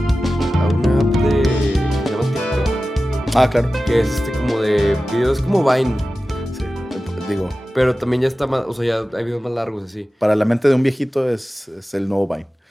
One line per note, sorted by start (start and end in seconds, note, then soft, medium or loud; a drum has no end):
0.00 0.15 G1 loud
0.00 0.79 A3 medium
0.00 0.83 C4 medium
0.00 0.80 D4 medium
0.00 0.80 F4 medium
0.00 0.84 F4 loud
0.00 0.80 A4 medium
0.00 0.82 F5 medium
0.00 0.82 C6 medium
0.09 muted clean electric guitar stroke soft
0.09 kick medium
0.09 closed hi-hat medium
0.09 low conga medium
0.23 0.44 F1 loud
0.23 muted clean electric guitar stroke soft
0.23 snare medium
0.23 high conga medium
0.39 0.52 G3 medium
0.39 0.52 C4 medium
0.39 0.52 F4 medium
0.39 0.52 A4 medium
0.39 snare medium
0.39 muted conga soft
0.53 0.75 F2 loud
0.53 0.72 G3 medium
0.53 0.69 C4 medium
0.53 0.69 F4 medium
0.53 0.68 A4 loud
0.53 high tom medium
0.69 muted clean electric guitar stroke soft
0.69 high tom medium
0.83 0.95 C#2 loud
0.83 1.44 G#3 medium
0.83 1.44 A#3 medium
0.83 1.45 D#4 medium
0.83 1.45 F4 loud
0.83 1.44 A#4 medium
0.83 1.44 F5 medium
0.83 1.44 D#6 medium
0.83 muted clean electric guitar stroke soft
0.83 mid tom medium
0.83 muted conga soft
1.00 1.10 G1 medium
1.00 muted clean electric guitar stroke medium
1.00 mid tom medium
1.00 high conga medium
1.14 1.30 G#1 loud
1.14 1.30 G#3 medium
1.14 1.30 D#4 medium
1.14 1.29 F4 medium
1.14 1.29 A#4 loud
1.14 floor tom loud
1.14 low conga medium
1.30 1.40 A#1 medium
1.30 1.43 G#3 soft
1.30 1.43 D#4 medium
1.30 1.43 F4 medium
1.30 1.43 A#4 medium
1.30 floor tom loud
1.43 1.66 C2 loud
1.43 1.63 G3 medium
1.43 3.82 A3 medium
1.43 1.59 A3 medium
1.43 3.83 D4 medium
1.43 1.60 D4 medium
1.43 1.59 D4 medium
1.43 1.60 E4 medium
1.43 1.59 E4 medium
1.43 3.83 E4 medium
1.43 3.84 G4 medium
1.43 8.38 A4 medium
1.43 1.59 A4 medium
1.43 6.26 E5 medium
1.43 6.25 D6 medium
1.43 kick loud
1.43 crash loud
1.60 muted clean electric guitar stroke soft
1.60 snare soft
1.60 closed hi-hat medium
1.74 1.96 C2 loud
1.74 2.04 G4 medium
1.74 muted clean electric guitar stroke soft
1.74 kick medium
1.74 closed hi-hat medium
1.90 2.03 G3 medium
1.90 2.04 D4 medium
1.90 2.04 E4 medium
1.90 2.03 B4 medium
1.90 snare soft
1.90 closed hi-hat medium
2.04 2.39 A4 medium
2.04 muted clean electric guitar stroke soft
2.04 muted fingered electric bass stroke medium
2.04 snare loud
2.04 muted conga soft
2.21 2.31 C3 loud
2.21 muted clean electric guitar stroke soft
2.21 snare soft
2.21 closed hi-hat medium
2.21 high conga medium
2.36 2.75 A3 loud
2.36 2.75 D4 loud
2.36 2.75 E4 loud
2.36 2.75 A4 loud
2.36 2.67 B4 loud
2.36 closed hi-hat medium
2.36 low conga medium
2.51 2.62 C2 loud
2.51 muted clean electric guitar stroke soft
2.51 closed hi-hat soft
2.65 2.84 G3 medium
2.65 2.82 D4 medium
2.65 2.81 E4 medium
2.65 2.81 A4 loud
2.65 3.40 A4 medium
2.65 kick medium
2.65 closed hi-hat loud
2.65 muted conga soft
2.65 high conga medium
2.82 muted clean electric guitar stroke soft
2.82 closed hi-hat medium
2.82 muted conga soft
2.96 3.18 C2 loud
2.96 muted clean electric guitar stroke soft
2.96 kick medium
2.96 closed hi-hat medium
3.12 3.25 G3 medium
3.12 3.25 D4 medium
3.12 3.25 E4 medium
3.12 3.25 A4 medium
3.12 closed hi-hat medium
3.26 3.48 A1 loud
3.26 snare loud
3.26 muted conga soft
3.42 muted clean electric guitar stroke medium
3.42 closed hi-hat soft
3.42 high conga medium
3.56 3.78 B1 medium
3.56 closed hi-hat medium
3.56 low conga medium
3.73 5.52 C5 loud
3.73 muted clean electric guitar stroke soft
3.73 snare soft
3.73 closed hi-hat soft
3.73 high conga soft
3.86 4.08 C2 loud
3.86 4.06 G3 medium
3.86 6.25 A3 medium
3.86 4.01 A3 medium
3.86 6.25 D4 medium
3.86 4.01 D4 medium
3.86 4.03 D4 medium
3.86 4.01 E4 medium
3.86 6.26 E4 medium
3.86 4.02 E4 medium
3.86 6.26 G4 medium
3.86 4.01 A4 medium
3.86 4.02 A4 medium
3.86 kick loud
3.86 closed hi-hat loud
4.03 muted clean electric guitar stroke soft
4.03 snare soft
4.03 closed hi-hat medium
4.03 muted conga soft
4.17 muted clean electric guitar stroke soft
4.17 kick loud
4.17 closed hi-hat medium
4.33 4.44 C2 loud
4.33 4.46 G3 medium
4.33 4.46 D4 medium
4.33 4.46 E4 medium
4.33 4.46 B4 medium
4.33 closed hi-hat medium
4.48 snare loud
4.64 muted clean electric guitar stroke soft
4.64 closed hi-hat medium
4.64 high conga medium
4.78 4.99 D2 loud
4.78 5.17 A3 loud
4.78 5.18 D4 loud
4.78 5.18 E4 loud
4.78 5.17 A4 loud
4.78 closed hi-hat medium
4.78 low conga medium
4.94 muted clean electric guitar stroke soft
4.94 closed hi-hat soft
5.07 5.26 G3 medium
5.07 5.24 D4 medium
5.07 5.23 E4 medium
5.07 5.23 A4 loud
5.07 closed hi-hat loud
5.07 high conga medium
5.24 5.34 C2 loud
5.24 muted clean electric guitar stroke soft
5.24 closed hi-hat medium
5.38 5.60 C3 loud
5.38 muted clean electric guitar stroke soft
5.38 kick medium
5.38 closed hi-hat medium
5.54 5.67 G3 medium
5.54 5.68 D4 medium
5.54 5.67 E4 medium
5.54 5.67 A4 medium
5.54 closed hi-hat medium
5.69 muted clean electric guitar stroke soft
5.69 snare loud
5.85 5.95 C2 medium
5.85 5.97 G3 medium
5.85 5.98 D4 medium
5.85 5.98 E4 medium
5.85 5.99 A4 medium
5.85 closed hi-hat soft
5.85 muted conga soft
5.85 high conga medium
5.98 6.11 F1 medium
5.98 6.14 G3 medium
5.98 6.14 D4 medium
5.98 6.14 E4 medium
5.98 6.14 A4 medium
5.98 kick medium
5.98 closed hi-hat medium
5.98 low conga medium
6.15 6.25 G1 medium
6.15 muted clean electric guitar stroke medium
6.15 closed hi-hat medium
6.15 high conga soft
6.28 6.51 F1 loud
6.28 6.48 G3 medium
6.28 8.37 A3 medium
6.28 6.43 A3 medium
6.28 8.37 C4 medium
6.28 6.45 C4 medium
6.28 6.43 C4 medium
6.28 6.43 E4 medium
6.28 8.38 E4 medium
6.28 6.45 E4 medium
6.28 8.38 G4 medium
6.28 6.43 A4 medium
6.28 6.44 A4 medium
6.28 6.44 A4 loud
6.28 8.40 G5 medium
6.28 8.40 E6 medium
6.28 kick loud
6.28 closed hi-hat loud
6.45 muted clean electric guitar stroke medium
6.45 closed hi-hat medium
6.59 6.81 F1 medium
6.59 6.88 G4 loud
6.59 muted clean electric guitar stroke soft
6.59 kick medium
6.59 closed hi-hat medium
6.76 6.88 G3 medium
6.76 6.89 C4 medium
6.76 6.89 E4 medium
6.76 6.89 B4 medium
6.76 closed hi-hat medium
6.89 10.50 A4 medium
6.89 muted clean electric guitar stroke soft
6.89 muted fingered electric bass stroke medium
6.89 snare loud
6.89 muted conga soft
7.06 7.16 F2 medium
7.06 muted clean electric guitar stroke soft
7.06 snare soft
7.06 closed hi-hat medium
7.06 high conga soft
7.20 7.40 A3 loud
7.20 7.40 C4 loud
7.20 7.40 E4 loud
7.20 7.40 A4 loud
7.20 closed hi-hat medium
7.20 low conga medium
7.36 7.46 F1 loud
7.36 muted clean electric guitar stroke soft
7.36 closed hi-hat medium
7.50 7.69 G3 medium
7.50 7.66 C4 medium
7.50 7.66 E4 medium
7.50 7.65 A4 medium
7.50 kick medium
7.50 closed hi-hat loud
7.50 high conga medium
7.66 muted clean electric guitar stroke medium
7.66 closed hi-hat soft
7.66 muted conga soft
7.80 8.11 F1 medium
7.80 muted clean electric guitar stroke soft
7.80 kick medium
7.80 closed hi-hat medium
7.96 8.09 G3 medium
7.96 8.10 C4 medium
7.96 8.10 E4 medium
7.96 8.10 A4 medium
7.96 closed hi-hat medium
8.11 8.32 E1 loud
8.11 snare loud
8.27 muted clean electric guitar stroke medium
8.27 closed hi-hat medium
8.27 high conga medium
8.40 8.63 G1 loud
8.40 10.49 A3 medium
8.40 10.49 C4 medium
8.40 10.50 D4 medium
8.40 10.50 F4 medium
8.40 10.52 A4 medium
8.40 11.12 F5 medium
8.40 10.52 C6 medium
8.40 kick loud
8.40 closed hi-hat medium
8.40 low conga medium
8.57 muted clean electric guitar stroke soft
8.57 closed hi-hat medium
8.57 high conga soft
8.71 8.93 G1 loud
8.71 8.90 G3 medium
8.71 8.86 A3 medium
8.71 8.87 C4 medium
8.71 8.86 D4 medium
8.71 8.86 F4 medium
8.71 8.87 F4 medium
8.71 8.86 A4 medium
8.71 closed hi-hat loud
8.71 muted conga soft
8.88 muted clean electric guitar stroke soft
8.88 snare soft
8.88 closed hi-hat medium
8.88 muted conga soft
9.01 muted clean electric guitar stroke soft
9.01 kick medium
9.01 closed hi-hat medium
9.18 9.28 G1 loud
9.18 9.31 G3 soft
9.18 9.31 C4 medium
9.18 9.31 F4 medium
9.18 9.31 B4 medium
9.18 closed hi-hat medium
9.32 snare loud
9.32 muted conga soft
9.48 muted clean electric guitar stroke soft
9.48 closed hi-hat medium
9.48 high conga soft
9.63 9.84 F1 loud
9.63 9.82 A3 loud
9.63 9.82 D4 medium
9.63 9.82 F4 loud
9.63 9.82 A4 loud
9.63 closed hi-hat medium
9.63 low conga medium
9.78 muted clean electric guitar stroke medium
9.78 closed hi-hat soft
9.78 low conga medium
9.92 10.04 F2 medium
9.92 10.11 G3 medium
9.92 10.09 C4 medium
9.92 10.08 F4 medium
9.92 10.08 A4 medium
9.92 closed hi-hat loud
9.92 muted conga soft
9.92 high conga medium
10.09 muted clean electric guitar stroke soft
10.09 closed hi-hat medium
10.23 10.35 F1 medium
10.23 muted clean electric guitar stroke soft
10.23 kick medium
10.23 closed hi-hat medium
10.39 10.49 A1 medium
10.39 10.53 G3 medium
10.39 10.53 C4 medium
10.39 10.53 F4 medium
10.39 10.52 A4 medium
10.39 closed hi-hat medium
10.53 10.70 C#2 loud
10.53 11.14 G#3 medium
10.53 11.14 A#3 medium
10.53 11.14 D#4 medium
10.53 11.14 F4 medium
10.53 11.14 A#4 medium
10.53 11.14 D#6 medium
10.53 muted clean electric guitar stroke soft
10.53 snare medium
10.53 muted conga soft
10.69 10.80 C2 medium
10.69 muted clean electric guitar stroke soft
10.69 snare medium
10.69 high conga medium
10.84 snare medium
10.84 low conga medium
11.00 11.10 C#2 medium
11.00 muted clean electric guitar stroke soft
11.00 snare medium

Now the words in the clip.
a una app de, que se llama TikTok, Ah, claro. que es este como de videos como Vine, Sí. Eh, Digo, pero también ya está más, o sea, ya hay videos más largos así. para la mente de un viejito es, es el nuevo Vine.